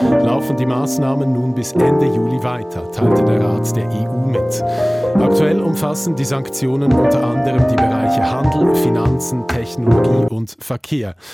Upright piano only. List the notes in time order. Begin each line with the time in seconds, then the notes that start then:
Already playing: D5
0.01 C3 A#3
0.08 D#4 D5
1.75 F3 D#4 G4
1.81 A4
3.01 A#2 F3
3.05 G#3 D#4
3.10 G4 C5
4.35 C5
4.60 F5
4.78 D#5
5.03 C5
5.15 G3 D4
5.23 F4 A#4
6.86 C3 A#3
6.94 D#4 C5
7.04 D5
7.35 F5
7.60 D#5
7.78 G5
8.03 F5
8.21 G5
8.46 A#5
8.61 F3 D#4 G4
8.66 A4
9.86 A#2 F3
9.91 D#4 G4
9.95 G#4 C5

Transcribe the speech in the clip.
laufen die Maßnahmen nun bis Ende Juli weiter, teilte der Rat der EU mit. Aktuell umfassen die Sanktionen unter anderem die Bereiche Handel, Finanzen, Technologie und Verkehr.